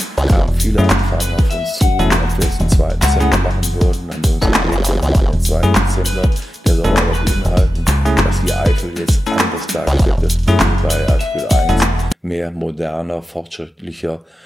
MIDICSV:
0, 0, Header, 1, 6, 480
1, 0, Start_track
1, 0, Key_signature, 3, "minor"
1, 0, Tempo, 606061
1, 236, Time_signature, 4, 2, 24, 8
1, 9602, End_track
2, 0, Start_track
2, 0, Title_t, "Lead electric guitar"
2, 0, Program_c, 0, 29
2, 955, Note_on_c, 0, 71, 95
2, 1090, Note_off_c, 0, 71, 0
2, 1195, Note_on_c, 0, 76, 90
2, 1330, Note_off_c, 0, 76, 0
2, 1437, Note_on_c, 0, 78, 89
2, 1571, Note_off_c, 0, 78, 0
2, 2396, Note_on_c, 0, 78, 86
2, 2488, Note_off_c, 0, 78, 0
2, 2540, Note_on_c, 0, 78, 80
2, 2602, Note_off_c, 0, 78, 0
2, 4800, Note_on_c, 0, 71, 95
2, 4932, Note_off_c, 0, 71, 0
2, 5661, Note_on_c, 0, 71, 92
2, 5722, Note_off_c, 0, 71, 0
2, 5757, Note_on_c, 0, 71, 77
2, 5848, Note_off_c, 0, 71, 0
2, 6718, Note_on_c, 0, 71, 94
2, 6809, Note_off_c, 0, 71, 0
2, 6862, Note_on_c, 0, 71, 76
2, 6923, Note_off_c, 0, 71, 0
2, 8636, Note_on_c, 0, 71, 95
2, 8770, Note_off_c, 0, 71, 0
2, 8875, Note_on_c, 0, 76, 95
2, 9010, Note_off_c, 0, 76, 0
2, 9118, Note_on_c, 0, 78, 94
2, 9251, Note_off_c, 0, 78, 0
2, 9602, End_track
3, 0, Start_track
3, 0, Title_t, "Tine electric piano"
3, 0, Program_c, 1, 4
3, 617, Note_on_c, 1, 64, 85
3, 618, Note_on_c, 1, 57, 93
3, 618, Note_on_c, 1, 61, 86
3, 618, Note_on_c, 1, 68, 102
3, 717, Note_off_c, 1, 61, 0
3, 717, Note_off_c, 1, 64, 0
3, 717, Note_off_c, 1, 68, 0
3, 718, Note_off_c, 1, 57, 0
3, 1578, Note_on_c, 1, 61, 86
3, 1579, Note_on_c, 1, 57, 91
3, 1579, Note_on_c, 1, 64, 86
3, 1579, Note_on_c, 1, 69, 104
3, 1678, Note_off_c, 1, 57, 0
3, 1678, Note_off_c, 1, 61, 0
3, 1678, Note_off_c, 1, 64, 0
3, 1678, Note_off_c, 1, 69, 0
3, 2537, Note_on_c, 1, 61, 83
3, 2538, Note_on_c, 1, 57, 91
3, 2538, Note_on_c, 1, 64, 88
3, 2538, Note_on_c, 1, 68, 101
3, 2637, Note_off_c, 1, 57, 0
3, 2637, Note_off_c, 1, 61, 0
3, 2637, Note_off_c, 1, 64, 0
3, 2638, Note_off_c, 1, 68, 0
3, 3497, Note_on_c, 1, 69, 99
3, 3498, Note_on_c, 1, 57, 92
3, 3498, Note_on_c, 1, 61, 85
3, 3498, Note_on_c, 1, 64, 83
3, 3597, Note_off_c, 1, 57, 0
3, 3597, Note_off_c, 1, 61, 0
3, 3597, Note_off_c, 1, 64, 0
3, 3597, Note_off_c, 1, 69, 0
3, 4458, Note_on_c, 1, 57, 90
3, 4458, Note_on_c, 1, 61, 83
3, 4459, Note_on_c, 1, 64, 85
3, 4459, Note_on_c, 1, 68, 105
3, 4558, Note_off_c, 1, 57, 0
3, 4558, Note_off_c, 1, 61, 0
3, 4558, Note_off_c, 1, 64, 0
3, 4558, Note_off_c, 1, 68, 0
3, 5419, Note_on_c, 1, 61, 85
3, 5420, Note_on_c, 1, 57, 94
3, 5420, Note_on_c, 1, 64, 84
3, 5420, Note_on_c, 1, 69, 105
3, 5518, Note_off_c, 1, 57, 0
3, 5518, Note_off_c, 1, 61, 0
3, 5518, Note_off_c, 1, 64, 0
3, 5519, Note_off_c, 1, 69, 0
3, 6378, Note_on_c, 1, 61, 85
3, 6378, Note_on_c, 1, 68, 104
3, 6379, Note_on_c, 1, 57, 92
3, 6379, Note_on_c, 1, 64, 86
3, 6478, Note_off_c, 1, 57, 0
3, 6478, Note_off_c, 1, 61, 0
3, 6478, Note_off_c, 1, 64, 0
3, 6478, Note_off_c, 1, 68, 0
3, 7338, Note_on_c, 1, 61, 86
3, 7338, Note_on_c, 1, 64, 85
3, 7338, Note_on_c, 1, 69, 104
3, 7339, Note_on_c, 1, 57, 92
3, 7438, Note_off_c, 1, 57, 0
3, 7438, Note_off_c, 1, 61, 0
3, 7438, Note_off_c, 1, 64, 0
3, 7438, Note_off_c, 1, 69, 0
3, 8299, Note_on_c, 1, 61, 87
3, 8299, Note_on_c, 1, 68, 105
3, 8300, Note_on_c, 1, 57, 93
3, 8300, Note_on_c, 1, 64, 86
3, 8398, Note_off_c, 1, 57, 0
3, 8398, Note_off_c, 1, 61, 0
3, 8398, Note_off_c, 1, 68, 0
3, 8399, Note_off_c, 1, 64, 0
3, 9258, Note_on_c, 1, 57, 93
3, 9258, Note_on_c, 1, 61, 87
3, 9258, Note_on_c, 1, 64, 86
3, 9258, Note_on_c, 1, 69, 101
3, 9357, Note_off_c, 1, 61, 0
3, 9358, Note_off_c, 1, 57, 0
3, 9358, Note_off_c, 1, 64, 0
3, 9358, Note_off_c, 1, 69, 0
3, 9602, End_track
4, 0, Start_track
4, 0, Title_t, "Fingered electric bass"
4, 0, Program_c, 2, 33
4, 380, Note_on_c, 2, 28, 96
4, 597, Note_off_c, 2, 28, 0
4, 620, Note_on_c, 2, 42, 100
4, 701, Note_off_c, 2, 42, 0
4, 714, Note_on_c, 2, 30, 97
4, 1076, Note_off_c, 2, 30, 0
4, 1578, Note_on_c, 2, 28, 98
4, 2036, Note_off_c, 2, 28, 0
4, 2057, Note_on_c, 2, 28, 97
4, 2379, Note_off_c, 2, 28, 0
4, 2394, Note_on_c, 2, 37, 97
4, 2620, Note_off_c, 2, 37, 0
4, 2635, Note_on_c, 2, 30, 95
4, 2996, Note_off_c, 2, 30, 0
4, 4220, Note_on_c, 2, 28, 95
4, 4437, Note_off_c, 2, 28, 0
4, 4462, Note_on_c, 2, 42, 98
4, 4542, Note_off_c, 2, 42, 0
4, 4558, Note_on_c, 2, 30, 99
4, 4917, Note_off_c, 2, 30, 0
4, 5420, Note_on_c, 2, 28, 100
4, 5877, Note_off_c, 2, 28, 0
4, 5899, Note_on_c, 2, 28, 99
4, 6220, Note_off_c, 2, 28, 0
4, 6236, Note_on_c, 2, 37, 98
4, 6461, Note_off_c, 2, 37, 0
4, 6474, Note_on_c, 2, 30, 99
4, 6835, Note_off_c, 2, 30, 0
4, 8058, Note_on_c, 2, 28, 100
4, 8276, Note_off_c, 2, 28, 0
4, 8298, Note_on_c, 2, 42, 101
4, 8380, Note_off_c, 2, 42, 0
4, 8396, Note_on_c, 2, 30, 97
4, 8757, Note_off_c, 2, 30, 0
4, 9258, Note_on_c, 2, 28, 98
4, 9602, Note_off_c, 2, 28, 0
4, 9602, End_track
5, 0, Start_track
5, 0, Title_t, "Wobble bass"
5, 0, Program_c, 3, 39
5, 139, Note_on_c, 3, 37, 103
5, 221, Note_off_c, 3, 37, 0
5, 236, Note_on_c, 3, 30, 100
5, 356, Note_off_c, 3, 30, 0
5, 3500, Note_on_c, 3, 28, 102
5, 3717, Note_off_c, 3, 28, 0
5, 3738, Note_on_c, 3, 30, 96
5, 3956, Note_off_c, 3, 30, 0
5, 3980, Note_on_c, 3, 37, 99
5, 4061, Note_off_c, 3, 37, 0
5, 4077, Note_on_c, 3, 30, 97
5, 4197, Note_off_c, 3, 30, 0
5, 7819, Note_on_c, 3, 37, 98
5, 7900, Note_off_c, 3, 37, 0
5, 7916, Note_on_c, 3, 30, 102
5, 8036, Note_off_c, 3, 30, 0
5, 9602, End_track
6, 0, Start_track
6, 0, Title_t, "Drums"
6, 0, Note_on_c, 9, 82, 92
6, 76, Note_off_c, 9, 82, 0
6, 139, Note_on_c, 9, 46, 31
6, 139, Note_on_c, 9, 82, 43
6, 218, Note_off_c, 9, 46, 0
6, 218, Note_off_c, 9, 82, 0
6, 232, Note_on_c, 9, 82, 56
6, 234, Note_on_c, 9, 46, 39
6, 236, Note_on_c, 9, 36, 123
6, 311, Note_off_c, 9, 82, 0
6, 314, Note_off_c, 9, 46, 0
6, 315, Note_off_c, 9, 36, 0
6, 377, Note_on_c, 9, 46, 20
6, 456, Note_off_c, 9, 46, 0
6, 474, Note_on_c, 9, 46, 70
6, 478, Note_on_c, 9, 82, 107
6, 553, Note_off_c, 9, 46, 0
6, 558, Note_off_c, 9, 82, 0
6, 617, Note_on_c, 9, 46, 14
6, 622, Note_on_c, 9, 82, 41
6, 666, Note_off_c, 9, 46, 0
6, 666, Note_on_c, 9, 46, 18
6, 701, Note_off_c, 9, 82, 0
6, 711, Note_on_c, 9, 82, 52
6, 714, Note_off_c, 9, 46, 0
6, 714, Note_on_c, 9, 39, 127
6, 714, Note_on_c, 9, 46, 41
6, 786, Note_off_c, 9, 46, 0
6, 786, Note_on_c, 9, 46, 25
6, 790, Note_off_c, 9, 82, 0
6, 793, Note_off_c, 9, 39, 0
6, 857, Note_off_c, 9, 46, 0
6, 857, Note_on_c, 9, 46, 21
6, 936, Note_off_c, 9, 46, 0
6, 952, Note_on_c, 9, 46, 70
6, 961, Note_on_c, 9, 82, 97
6, 1032, Note_off_c, 9, 46, 0
6, 1040, Note_off_c, 9, 82, 0
6, 1097, Note_on_c, 9, 46, 32
6, 1097, Note_on_c, 9, 82, 38
6, 1098, Note_on_c, 9, 36, 113
6, 1176, Note_off_c, 9, 46, 0
6, 1176, Note_off_c, 9, 82, 0
6, 1177, Note_off_c, 9, 36, 0
6, 1192, Note_on_c, 9, 46, 40
6, 1196, Note_on_c, 9, 82, 54
6, 1272, Note_off_c, 9, 46, 0
6, 1275, Note_off_c, 9, 82, 0
6, 1335, Note_on_c, 9, 82, 39
6, 1336, Note_on_c, 9, 46, 20
6, 1414, Note_off_c, 9, 82, 0
6, 1415, Note_off_c, 9, 46, 0
6, 1432, Note_on_c, 9, 46, 69
6, 1435, Note_on_c, 9, 36, 117
6, 1438, Note_on_c, 9, 82, 95
6, 1511, Note_off_c, 9, 46, 0
6, 1514, Note_off_c, 9, 36, 0
6, 1517, Note_off_c, 9, 82, 0
6, 1578, Note_on_c, 9, 46, 32
6, 1583, Note_on_c, 9, 82, 40
6, 1657, Note_off_c, 9, 46, 0
6, 1662, Note_off_c, 9, 82, 0
6, 1674, Note_on_c, 9, 39, 123
6, 1674, Note_on_c, 9, 46, 39
6, 1674, Note_on_c, 9, 82, 59
6, 1753, Note_off_c, 9, 39, 0
6, 1753, Note_off_c, 9, 46, 0
6, 1754, Note_off_c, 9, 82, 0
6, 1817, Note_on_c, 9, 46, 20
6, 1823, Note_on_c, 9, 82, 40
6, 1896, Note_off_c, 9, 46, 0
6, 1902, Note_off_c, 9, 82, 0
6, 1910, Note_on_c, 9, 82, 101
6, 1914, Note_on_c, 9, 38, 41
6, 1914, Note_on_c, 9, 46, 72
6, 1916, Note_on_c, 9, 36, 64
6, 1989, Note_off_c, 9, 82, 0
6, 1994, Note_off_c, 9, 38, 0
6, 1994, Note_off_c, 9, 46, 0
6, 1995, Note_off_c, 9, 36, 0
6, 2055, Note_on_c, 9, 82, 40
6, 2058, Note_on_c, 9, 46, 31
6, 2134, Note_off_c, 9, 82, 0
6, 2137, Note_off_c, 9, 46, 0
6, 2154, Note_on_c, 9, 46, 41
6, 2155, Note_on_c, 9, 36, 127
6, 2157, Note_on_c, 9, 82, 55
6, 2233, Note_off_c, 9, 46, 0
6, 2235, Note_off_c, 9, 36, 0
6, 2236, Note_off_c, 9, 82, 0
6, 2298, Note_on_c, 9, 46, 21
6, 2377, Note_off_c, 9, 46, 0
6, 2393, Note_on_c, 9, 82, 89
6, 2394, Note_on_c, 9, 39, 64
6, 2394, Note_on_c, 9, 46, 70
6, 2473, Note_off_c, 9, 39, 0
6, 2473, Note_off_c, 9, 46, 0
6, 2473, Note_off_c, 9, 82, 0
6, 2538, Note_on_c, 9, 46, 31
6, 2540, Note_on_c, 9, 82, 43
6, 2617, Note_off_c, 9, 46, 0
6, 2619, Note_off_c, 9, 82, 0
6, 2634, Note_on_c, 9, 39, 125
6, 2634, Note_on_c, 9, 46, 42
6, 2634, Note_on_c, 9, 82, 60
6, 2713, Note_off_c, 9, 82, 0
6, 2714, Note_off_c, 9, 39, 0
6, 2714, Note_off_c, 9, 46, 0
6, 2777, Note_on_c, 9, 46, 20
6, 2857, Note_off_c, 9, 46, 0
6, 2875, Note_on_c, 9, 46, 71
6, 2881, Note_on_c, 9, 82, 99
6, 2955, Note_off_c, 9, 46, 0
6, 2960, Note_off_c, 9, 82, 0
6, 3016, Note_on_c, 9, 82, 39
6, 3019, Note_on_c, 9, 46, 31
6, 3020, Note_on_c, 9, 36, 112
6, 3095, Note_off_c, 9, 82, 0
6, 3098, Note_off_c, 9, 46, 0
6, 3099, Note_off_c, 9, 36, 0
6, 3115, Note_on_c, 9, 46, 41
6, 3117, Note_on_c, 9, 82, 52
6, 3194, Note_off_c, 9, 46, 0
6, 3197, Note_off_c, 9, 82, 0
6, 3259, Note_on_c, 9, 38, 35
6, 3259, Note_on_c, 9, 46, 21
6, 3263, Note_on_c, 9, 82, 34
6, 3338, Note_off_c, 9, 38, 0
6, 3338, Note_off_c, 9, 46, 0
6, 3342, Note_off_c, 9, 82, 0
6, 3357, Note_on_c, 9, 36, 107
6, 3357, Note_on_c, 9, 46, 74
6, 3357, Note_on_c, 9, 82, 93
6, 3436, Note_off_c, 9, 36, 0
6, 3436, Note_off_c, 9, 46, 0
6, 3436, Note_off_c, 9, 82, 0
6, 3498, Note_on_c, 9, 82, 39
6, 3500, Note_on_c, 9, 36, 67
6, 3500, Note_on_c, 9, 46, 31
6, 3577, Note_off_c, 9, 82, 0
6, 3579, Note_off_c, 9, 36, 0
6, 3579, Note_off_c, 9, 46, 0
6, 3595, Note_on_c, 9, 82, 54
6, 3597, Note_on_c, 9, 39, 122
6, 3597, Note_on_c, 9, 46, 41
6, 3674, Note_off_c, 9, 82, 0
6, 3676, Note_off_c, 9, 39, 0
6, 3676, Note_off_c, 9, 46, 0
6, 3739, Note_on_c, 9, 82, 41
6, 3740, Note_on_c, 9, 46, 20
6, 3818, Note_off_c, 9, 82, 0
6, 3820, Note_off_c, 9, 46, 0
6, 3838, Note_on_c, 9, 46, 74
6, 3838, Note_on_c, 9, 82, 98
6, 3917, Note_off_c, 9, 46, 0
6, 3917, Note_off_c, 9, 82, 0
6, 3978, Note_on_c, 9, 82, 45
6, 3980, Note_on_c, 9, 46, 31
6, 4057, Note_off_c, 9, 82, 0
6, 4060, Note_off_c, 9, 46, 0
6, 4075, Note_on_c, 9, 82, 51
6, 4077, Note_on_c, 9, 36, 119
6, 4077, Note_on_c, 9, 46, 44
6, 4154, Note_off_c, 9, 82, 0
6, 4156, Note_off_c, 9, 36, 0
6, 4157, Note_off_c, 9, 46, 0
6, 4220, Note_on_c, 9, 46, 22
6, 4300, Note_off_c, 9, 46, 0
6, 4317, Note_on_c, 9, 46, 74
6, 4320, Note_on_c, 9, 82, 93
6, 4396, Note_off_c, 9, 46, 0
6, 4399, Note_off_c, 9, 82, 0
6, 4459, Note_on_c, 9, 46, 32
6, 4460, Note_on_c, 9, 82, 39
6, 4538, Note_off_c, 9, 46, 0
6, 4539, Note_off_c, 9, 82, 0
6, 4556, Note_on_c, 9, 39, 121
6, 4556, Note_on_c, 9, 46, 42
6, 4560, Note_on_c, 9, 82, 58
6, 4635, Note_off_c, 9, 39, 0
6, 4635, Note_off_c, 9, 46, 0
6, 4639, Note_off_c, 9, 82, 0
6, 4700, Note_on_c, 9, 46, 21
6, 4779, Note_off_c, 9, 46, 0
6, 4794, Note_on_c, 9, 82, 90
6, 4797, Note_on_c, 9, 46, 74
6, 4874, Note_off_c, 9, 82, 0
6, 4876, Note_off_c, 9, 46, 0
6, 4937, Note_on_c, 9, 82, 40
6, 4940, Note_on_c, 9, 36, 106
6, 4941, Note_on_c, 9, 46, 14
6, 5005, Note_off_c, 9, 46, 0
6, 5005, Note_on_c, 9, 46, 20
6, 5016, Note_off_c, 9, 82, 0
6, 5019, Note_off_c, 9, 36, 0
6, 5038, Note_off_c, 9, 46, 0
6, 5038, Note_on_c, 9, 46, 42
6, 5040, Note_on_c, 9, 82, 52
6, 5085, Note_off_c, 9, 46, 0
6, 5085, Note_on_c, 9, 46, 26
6, 5120, Note_off_c, 9, 82, 0
6, 5165, Note_off_c, 9, 46, 0
6, 5178, Note_on_c, 9, 82, 33
6, 5181, Note_on_c, 9, 46, 22
6, 5257, Note_off_c, 9, 82, 0
6, 5260, Note_off_c, 9, 46, 0
6, 5276, Note_on_c, 9, 36, 107
6, 5278, Note_on_c, 9, 46, 79
6, 5280, Note_on_c, 9, 82, 95
6, 5355, Note_off_c, 9, 36, 0
6, 5357, Note_off_c, 9, 46, 0
6, 5359, Note_off_c, 9, 82, 0
6, 5421, Note_on_c, 9, 46, 33
6, 5421, Note_on_c, 9, 82, 39
6, 5500, Note_off_c, 9, 46, 0
6, 5500, Note_off_c, 9, 82, 0
6, 5519, Note_on_c, 9, 39, 119
6, 5519, Note_on_c, 9, 46, 42
6, 5519, Note_on_c, 9, 82, 56
6, 5598, Note_off_c, 9, 39, 0
6, 5598, Note_off_c, 9, 46, 0
6, 5598, Note_off_c, 9, 82, 0
6, 5654, Note_on_c, 9, 82, 36
6, 5662, Note_on_c, 9, 46, 22
6, 5733, Note_off_c, 9, 82, 0
6, 5741, Note_off_c, 9, 46, 0
6, 5756, Note_on_c, 9, 36, 64
6, 5757, Note_on_c, 9, 38, 40
6, 5757, Note_on_c, 9, 46, 76
6, 5762, Note_on_c, 9, 82, 102
6, 5835, Note_off_c, 9, 36, 0
6, 5836, Note_off_c, 9, 38, 0
6, 5836, Note_off_c, 9, 46, 0
6, 5841, Note_off_c, 9, 82, 0
6, 5898, Note_on_c, 9, 82, 40
6, 5900, Note_on_c, 9, 46, 31
6, 5977, Note_off_c, 9, 82, 0
6, 5979, Note_off_c, 9, 46, 0
6, 5996, Note_on_c, 9, 36, 116
6, 5997, Note_on_c, 9, 46, 45
6, 6001, Note_on_c, 9, 82, 50
6, 6075, Note_off_c, 9, 36, 0
6, 6076, Note_off_c, 9, 46, 0
6, 6080, Note_off_c, 9, 82, 0
6, 6141, Note_on_c, 9, 46, 23
6, 6220, Note_off_c, 9, 46, 0
6, 6233, Note_on_c, 9, 82, 90
6, 6239, Note_on_c, 9, 39, 59
6, 6239, Note_on_c, 9, 46, 77
6, 6312, Note_off_c, 9, 82, 0
6, 6318, Note_off_c, 9, 39, 0
6, 6318, Note_off_c, 9, 46, 0
6, 6381, Note_on_c, 9, 46, 33
6, 6383, Note_on_c, 9, 82, 41
6, 6460, Note_off_c, 9, 46, 0
6, 6462, Note_off_c, 9, 82, 0
6, 6472, Note_on_c, 9, 82, 50
6, 6478, Note_on_c, 9, 39, 118
6, 6478, Note_on_c, 9, 46, 44
6, 6551, Note_off_c, 9, 82, 0
6, 6557, Note_off_c, 9, 39, 0
6, 6557, Note_off_c, 9, 46, 0
6, 6620, Note_on_c, 9, 46, 23
6, 6699, Note_off_c, 9, 46, 0
6, 6709, Note_on_c, 9, 82, 92
6, 6717, Note_on_c, 9, 46, 74
6, 6788, Note_off_c, 9, 82, 0
6, 6796, Note_off_c, 9, 46, 0
6, 6850, Note_on_c, 9, 82, 34
6, 6858, Note_on_c, 9, 36, 103
6, 6860, Note_on_c, 9, 46, 34
6, 6929, Note_off_c, 9, 82, 0
6, 6938, Note_off_c, 9, 36, 0
6, 6939, Note_off_c, 9, 46, 0
6, 6956, Note_on_c, 9, 46, 46
6, 6962, Note_on_c, 9, 82, 55
6, 7035, Note_off_c, 9, 46, 0
6, 7041, Note_off_c, 9, 82, 0
6, 7096, Note_on_c, 9, 82, 36
6, 7099, Note_on_c, 9, 38, 37
6, 7099, Note_on_c, 9, 46, 22
6, 7176, Note_off_c, 9, 82, 0
6, 7178, Note_off_c, 9, 38, 0
6, 7178, Note_off_c, 9, 46, 0
6, 7191, Note_on_c, 9, 82, 86
6, 7195, Note_on_c, 9, 36, 108
6, 7195, Note_on_c, 9, 46, 80
6, 7270, Note_off_c, 9, 82, 0
6, 7274, Note_off_c, 9, 36, 0
6, 7274, Note_off_c, 9, 46, 0
6, 7335, Note_on_c, 9, 82, 36
6, 7339, Note_on_c, 9, 46, 34
6, 7414, Note_off_c, 9, 82, 0
6, 7418, Note_off_c, 9, 46, 0
6, 7432, Note_on_c, 9, 82, 54
6, 7436, Note_on_c, 9, 39, 116
6, 7436, Note_on_c, 9, 46, 45
6, 7511, Note_off_c, 9, 82, 0
6, 7515, Note_off_c, 9, 39, 0
6, 7515, Note_off_c, 9, 46, 0
6, 7579, Note_on_c, 9, 46, 10
6, 7581, Note_on_c, 9, 82, 39
6, 7643, Note_off_c, 9, 46, 0
6, 7643, Note_on_c, 9, 46, 13
6, 7660, Note_off_c, 9, 82, 0
6, 7674, Note_off_c, 9, 46, 0
6, 7674, Note_on_c, 9, 38, 41
6, 7674, Note_on_c, 9, 46, 80
6, 7674, Note_on_c, 9, 82, 96
6, 7723, Note_off_c, 9, 46, 0
6, 7723, Note_on_c, 9, 46, 17
6, 7753, Note_off_c, 9, 82, 0
6, 7754, Note_off_c, 9, 38, 0
6, 7802, Note_off_c, 9, 46, 0
6, 7819, Note_on_c, 9, 46, 34
6, 7819, Note_on_c, 9, 82, 36
6, 7898, Note_off_c, 9, 46, 0
6, 7898, Note_off_c, 9, 82, 0
6, 7911, Note_on_c, 9, 82, 51
6, 7915, Note_on_c, 9, 36, 114
6, 7915, Note_on_c, 9, 46, 45
6, 7990, Note_off_c, 9, 82, 0
6, 7994, Note_off_c, 9, 36, 0
6, 7994, Note_off_c, 9, 46, 0
6, 8059, Note_on_c, 9, 46, 10
6, 8083, Note_off_c, 9, 46, 0
6, 8083, Note_on_c, 9, 46, 12
6, 8108, Note_off_c, 9, 46, 0
6, 8108, Note_on_c, 9, 46, 14
6, 8131, Note_off_c, 9, 46, 0
6, 8131, Note_on_c, 9, 46, 14
6, 8156, Note_off_c, 9, 46, 0
6, 8156, Note_on_c, 9, 46, 78
6, 8156, Note_on_c, 9, 82, 97
6, 8227, Note_off_c, 9, 46, 0
6, 8227, Note_on_c, 9, 46, 18
6, 8235, Note_off_c, 9, 82, 0
6, 8263, Note_off_c, 9, 46, 0
6, 8263, Note_on_c, 9, 46, 20
6, 8297, Note_off_c, 9, 46, 0
6, 8297, Note_on_c, 9, 46, 34
6, 8297, Note_on_c, 9, 82, 38
6, 8376, Note_off_c, 9, 46, 0
6, 8376, Note_off_c, 9, 82, 0
6, 8394, Note_on_c, 9, 39, 118
6, 8394, Note_on_c, 9, 46, 46
6, 8397, Note_on_c, 9, 82, 55
6, 8474, Note_off_c, 9, 39, 0
6, 8474, Note_off_c, 9, 46, 0
6, 8477, Note_off_c, 9, 82, 0
6, 8539, Note_on_c, 9, 46, 22
6, 8618, Note_off_c, 9, 46, 0
6, 8635, Note_on_c, 9, 46, 78
6, 8637, Note_on_c, 9, 82, 92
6, 8714, Note_off_c, 9, 46, 0
6, 8716, Note_off_c, 9, 82, 0
6, 8777, Note_on_c, 9, 46, 34
6, 8779, Note_on_c, 9, 36, 104
6, 8779, Note_on_c, 9, 82, 36
6, 8857, Note_off_c, 9, 46, 0
6, 8858, Note_off_c, 9, 36, 0
6, 8858, Note_off_c, 9, 82, 0
6, 8872, Note_on_c, 9, 82, 47
6, 8875, Note_on_c, 9, 46, 44
6, 8951, Note_off_c, 9, 82, 0
6, 8954, Note_off_c, 9, 46, 0
6, 9017, Note_on_c, 9, 46, 22
6, 9023, Note_on_c, 9, 82, 34
6, 9097, Note_off_c, 9, 46, 0
6, 9102, Note_off_c, 9, 82, 0
6, 9111, Note_on_c, 9, 82, 93
6, 9114, Note_on_c, 9, 46, 78
6, 9116, Note_on_c, 9, 36, 104
6, 9190, Note_off_c, 9, 82, 0
6, 9193, Note_off_c, 9, 46, 0
6, 9195, Note_off_c, 9, 36, 0
6, 9257, Note_on_c, 9, 46, 35
6, 9259, Note_on_c, 9, 82, 38
6, 9337, Note_off_c, 9, 46, 0
6, 9338, Note_off_c, 9, 82, 0
6, 9354, Note_on_c, 9, 39, 110
6, 9354, Note_on_c, 9, 46, 45
6, 9358, Note_on_c, 9, 82, 56
6, 9433, Note_off_c, 9, 39, 0
6, 9433, Note_off_c, 9, 46, 0
6, 9437, Note_off_c, 9, 82, 0
6, 9498, Note_on_c, 9, 46, 22
6, 9498, Note_on_c, 9, 82, 35
6, 9577, Note_off_c, 9, 46, 0
6, 9577, Note_off_c, 9, 82, 0
6, 9602, End_track
0, 0, End_of_file